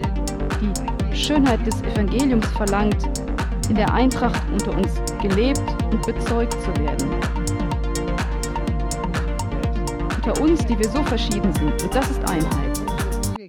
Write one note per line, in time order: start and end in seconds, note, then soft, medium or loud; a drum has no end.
0.00 3.83 G3 medium
0.00 0.13 G3 loud
0.00 11.51 A#3 medium
0.00 3.84 C4 medium
0.00 kick loud
0.00 low woodblock medium
0.16 0.22 D4 medium
0.27 0.36 G1 medium
0.27 0.31 G4 medium
0.27 closed hi-hat loud
0.40 0.48 G1 medium
0.40 0.46 D3 medium
0.52 0.58 G4 medium
0.52 kick loud
0.52 clap loud
0.52 low woodblock medium
0.64 0.67 A#3 medium
0.76 0.84 G1 medium
0.76 closed hi-hat loud
0.88 0.96 G1 medium
0.88 0.91 A#3 medium
0.88 low woodblock medium
0.99 1.09 G3 loud
0.99 kick loud
0.99 mid tom medium
1.12 1.18 D4 medium
1.23 1.32 G1 medium
1.23 closed hi-hat loud
1.36 1.43 G1 medium
1.36 1.42 D3 medium
1.36 mid tom medium
1.36 low woodblock medium
1.47 1.54 G4 medium
1.47 kick loud
1.47 clap loud
1.60 1.63 A#3 medium
1.71 1.80 G2 medium
1.71 closed hi-hat loud
1.71 low woodblock medium
1.84 1.91 G1 medium
1.84 1.87 A#3 medium
1.95 2.05 G3 loud
1.95 kick loud
2.08 2.14 D4 medium
2.08 mid tom medium
2.19 2.27 G1 medium
2.19 2.23 G4 medium
2.19 closed hi-hat loud
2.19 low woodblock medium
2.32 2.39 G1 medium
2.32 2.38 D3 medium
2.43 2.50 G4 medium
2.43 kick loud
2.43 clap loud
2.56 2.59 A#3 medium
2.56 low woodblock medium
2.67 2.75 G1 loud
2.67 clap soft
2.67 closed hi-hat loud
2.80 2.87 G1 medium
2.80 2.83 A#3 medium
2.91 3.01 G3 loud
2.91 kick loud
3.04 3.10 D4 medium
3.04 low woodblock medium
3.15 3.24 G1 medium
3.15 closed hi-hat loud
3.28 3.35 G1 medium
3.28 3.34 D3 medium
3.39 3.46 G4 medium
3.39 kick loud
3.39 clap loud
3.39 low woodblock medium
3.52 3.55 A#3 medium
3.52 mid tom medium
3.63 3.72 G2 medium
3.63 closed hi-hat loud
3.76 3.83 G1 medium
3.76 3.79 A#3 medium
3.76 mid tom medium
3.87 11.51 F3 medium
3.87 3.97 A#3 loud
3.87 13.36 D4 medium
3.87 12.64 A#4 medium
3.87 kick loud
4.00 4.06 F4 medium
4.00 low woodblock medium
4.04 12.98 F5 medium
4.11 4.20 G1 medium
4.11 4.15 A#4 medium
4.11 closed hi-hat loud
4.24 4.31 G1 medium
4.24 4.30 F3 medium
4.35 4.42 A#4 medium
4.35 kick loud
4.35 clap loud
4.35 low woodblock medium
4.41 13.24 C6 medium
4.48 4.51 D4 medium
4.59 4.68 G1 loud
4.59 4.69 A#4 medium
4.59 closed hi-hat loud
4.72 4.79 G1 medium
4.72 4.75 D4 medium
4.83 4.93 A#3 loud
4.83 kick loud
4.83 mid tom medium
4.83 low woodblock medium
4.96 5.02 F4 medium
5.07 5.16 G1 medium
5.07 closed hi-hat loud
5.20 5.27 G1 medium
5.20 5.26 F3 medium
5.20 mid tom medium
5.20 low woodblock medium
5.31 5.38 A#4 medium
5.31 kick loud
5.31 clap loud
5.44 5.47 D4 medium
5.55 5.64 G2 medium
5.55 closed hi-hat loud
5.68 5.75 G1 medium
5.68 5.71 D4 medium
5.68 low woodblock medium
5.79 5.89 A#3 loud
5.79 kick loud
5.92 5.98 F4 medium
5.92 mid tom medium
6.03 6.12 G1 medium
6.03 6.07 A#4 medium
6.03 closed hi-hat loud
6.03 low woodblock medium
6.16 6.23 G1 medium
6.16 6.22 F3 medium
6.27 6.34 A#4 medium
6.27 kick loud
6.27 clap loud
6.40 6.43 D4 medium
6.51 6.59 G1 loud
6.51 6.61 A#4 medium
6.51 clap soft
6.51 closed hi-hat loud
6.51 low woodblock medium
6.64 6.71 G1 medium
6.64 6.67 D4 medium
6.75 6.85 A#3 loud
6.75 kick loud
6.88 6.94 F4 medium
6.88 low woodblock medium
6.99 7.08 G1 medium
6.99 closed hi-hat loud
7.12 7.19 G1 medium
7.12 7.18 F3 medium
7.23 7.30 A#4 medium
7.23 kick loud
7.23 clap loud
7.36 7.39 D4 medium
7.36 mid tom medium
7.36 low woodblock medium
7.47 7.56 G2 medium
7.47 closed hi-hat loud
7.60 7.67 G1 medium
7.60 7.63 D4 medium
7.60 mid tom loud
7.71 7.81 A#3 loud
7.71 kick loud
7.71 low woodblock medium
7.84 7.90 F4 medium
7.95 8.04 G1 medium
7.95 7.99 A#4 medium
7.95 closed hi-hat loud
8.08 8.16 G1 medium
8.08 8.14 F3 medium
8.19 8.26 A#4 medium
8.19 kick loud
8.19 clap loud
8.19 low woodblock medium
8.32 8.35 D4 medium
8.43 8.52 G1 medium
8.43 8.53 A#4 medium
8.43 closed hi-hat loud
8.56 8.63 G1 medium
8.56 8.59 D4 medium
8.56 low woodblock medium
8.67 8.77 A#3 loud
8.67 kick loud
8.67 mid tom loud
8.80 8.86 F4 medium
8.91 9.00 G1 medium
8.91 closed hi-hat loud
9.04 9.11 G1 medium
9.04 9.10 F3 medium
9.04 mid tom loud
9.04 low woodblock medium
9.15 9.22 A#4 medium
9.15 kick loud
9.15 clap loud
9.28 9.31 D4 medium
9.39 9.48 G2 medium
9.39 closed hi-hat loud
9.39 low woodblock medium
9.52 9.59 G1 medium
9.52 9.55 D4 medium
9.63 9.73 A#3 loud
9.63 kick loud
9.76 9.82 F4 medium
9.76 mid tom medium
9.87 9.96 G1 loud
9.87 9.91 A#4 medium
9.87 closed hi-hat loud
9.87 low woodblock medium
9.99 10.07 G1 medium
9.99 10.06 F3 medium
10.11 10.18 A#4 medium
10.11 kick loud
10.11 clap loud
10.24 10.27 D4 medium
10.24 low woodblock medium
10.35 10.44 G1 loud
10.35 10.45 A#4 medium
10.35 clap soft
10.35 closed hi-hat loud
10.48 10.55 G1 medium
10.48 10.51 D4 medium
10.59 10.69 A#3 loud
10.59 kick loud
10.72 10.78 F4 medium
10.72 low woodblock medium
10.83 10.91 G1 medium
10.83 closed hi-hat loud
10.96 11.03 G1 medium
10.96 11.05 F4 loud
11.07 11.14 A#3 loud
11.07 kick loud
11.07 clap loud
11.07 low woodblock medium
11.20 11.23 A#3 loud
11.20 mid tom medium
11.31 11.40 G1 medium
11.31 11.41 F4 loud
11.31 closed hi-hat loud
11.44 11.51 G1 medium
11.44 11.53 G#3 medium
11.44 mid tom loud
11.55 11.65 G3 loud
11.55 13.36 G3 medium
11.55 13.36 A#3 medium
11.55 11.83 A#3 medium
11.55 11.83 A#4 loud
11.55 11.83 A#5 loud
11.55 kick loud
11.55 cabasa medium
11.68 11.74 D4 medium
11.68 low woodblock medium
11.79 11.88 G1 loud
11.79 11.83 G4 medium
11.79 closed hi-hat loud
11.79 cabasa medium
11.91 11.99 G1 medium
11.91 11.98 D3 medium
11.91 12.19 G3 medium
11.91 12.19 G4 loud
11.91 12.19 G5 medium
11.91 cabasa soft
12.03 12.10 G4 medium
12.03 kick loud
12.03 clap loud
12.03 cabasa medium
12.03 low woodblock medium
12.16 12.19 A#3 medium
12.27 12.36 G1 loud
12.27 12.46 C4 medium
12.27 12.37 G4 medium
12.27 12.46 C5 medium
12.27 13.36 D5 medium
12.27 12.46 C6 medium
12.27 closed hi-hat loud
12.27 cabasa loud
12.40 12.47 G1 medium
12.40 12.43 A#3 medium
12.40 cabasa soft
12.51 12.61 G3 loud
12.51 12.79 D4 medium
12.51 12.79 D5 medium
12.51 12.79 D6 medium
12.51 kick loud
12.51 mid tom medium
12.51 cabasa soft
12.51 low woodblock soft
12.64 12.70 D4 medium
12.75 12.84 G1 medium
12.75 closed hi-hat loud
12.75 cabasa loud
12.88 12.95 G1 medium
12.88 12.94 D3 medium
12.88 13.15 A#3 medium
12.88 13.15 A#4 loud
12.88 13.15 A#5 medium
12.88 mid tom medium
12.88 cabasa soft
12.88 low woodblock medium
12.99 13.06 G4 medium
12.99 kick loud
12.99 clap loud
12.99 cabasa medium
13.12 13.15 A#3 medium
13.12 cabasa soft
13.23 13.32 G2 medium
13.23 closed hi-hat loud
13.23 cabasa medium